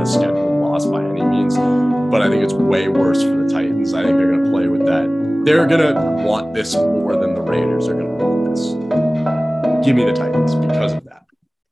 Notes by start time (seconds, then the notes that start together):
Already playing: D2 B2 D3 F#3 G3 A3 B3 C#4 D4
0.13 G2 D4
0.49 D3
0.85 G3
1.20 D3 B3
1.55 G2 B3
1.90 D3 B3
2.24 G3
2.59 G3
2.64 D3
2.95 A2 C#4
3.35 E3
3.70 A2
4.04 E3 C#4
4.43 A2
4.80 E3 C#5
5.20 A2
5.59 E3 E5
5.96 E2 E5
6.72 E3 G#3 B3 D5
7.10 C#5
7.47 B1 B4
8.19 E3 G#3 B3 B4
8.91 D#2 D#5
9.26 E5
9.63 D#3 A3 B3 D#5
9.98 B4
10.33 D#2 B4
10.69 D#5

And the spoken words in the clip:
a scheduled loss by any means. But I think it's way worse for the Titans. I think they're going to play with that. They're going to want this more than the Raiders. They're going to want this give me the Titans because of that.